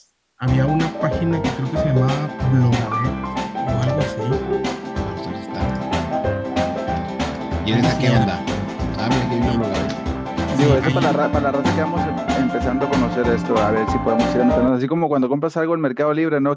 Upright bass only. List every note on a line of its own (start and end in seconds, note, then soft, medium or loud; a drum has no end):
0.48 0.85 C2 medium
1.00 muted upright bass stroke medium
1.12 1.49 G1 medium
1.65 muted upright bass stroke medium
1.76 2.13 C2 medium
2.29 muted upright bass stroke medium
2.40 2.77 G1 medium
2.93 muted upright bass stroke medium
3.04 3.41 C2 medium
3.57 muted upright bass stroke medium
3.68 4.05 G1 medium
4.21 muted upright bass stroke medium
4.32 4.69 C2 medium
4.85 muted upright bass stroke medium
4.96 5.10 G1 medium
5.60 5.80 C2 medium
5.81 muted upright bass stroke medium
5.92 6.12 E2 medium
6.12 muted upright bass stroke medium
6.24 6.44 G2 medium
6.56 6.76 F2 loud
6.77 muted upright bass stroke medium
6.88 7.08 E2 medium
7.08 muted upright bass stroke medium
7.19 7.39 D2 medium
7.40 muted upright bass stroke medium
7.51 7.71 E2 medium
7.72 muted upright bass stroke medium
7.83 8.03 B1 medium
8.04 muted upright bass stroke medium
8.15 8.34 C2 medium
8.47 8.67 G1 medium
8.79 8.98 A1 medium
9.11 9.30 B1 medium
9.43 9.61 C2 medium
9.62 muted upright bass stroke medium
9.74 9.94 D2 medium
9.95 muted upright bass stroke medium
10.06 10.26 C2 medium
10.26 muted upright bass stroke medium
10.37 10.57 E2 medium
10.58 muted upright bass stroke medium
10.69 10.88 F2 medium
10.89 muted upright bass stroke medium
11.01 11.21 C3 medium
11.21 muted upright bass stroke medium
11.33 11.53 A2 medium
11.65 11.84 G2 loud
11.97 12.16 F2 medium
12.16 muted upright bass stroke medium
12.28 12.48 D2 medium
12.48 muted upright bass stroke medium
12.60 12.80 C2 medium
12.80 muted upright bass stroke medium
12.92 13.12 A1 medium
13.24 13.44 F1 medium
13.55 13.75 G1 medium
13.77 muted upright bass stroke medium
13.88 14.07 A1 medium
14.19 14.39 B1 medium
14.51 14.68 C2 medium